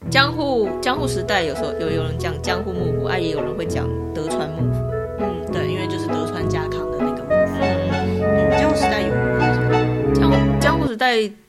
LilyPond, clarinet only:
\new Staff \with { instrumentName = "Clarinet" } { \time 6/8 \key e \major \tempo 4. = 66 e'4 fis'8 gis'8 b'8 a'8 | gis'8 fis'8 a'8 gis'4 fis'8 | e'4 fis'8 gis'8 a'8 gis'8 | fis'8 e'8 gis'8 fis'4 gis'8 |
dis''8 cis''8 r8 dis''4 cis''8 | b'4 a'8 gis'4 r8 | }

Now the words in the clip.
江户江户时代有时候有有人讲江户幕府，啊，也有人会讲德川幕府。嗯，对，因为就是德川家康的那个幕府嘛。嗯嗯，江户时代有名的是什么呢？江江户时代，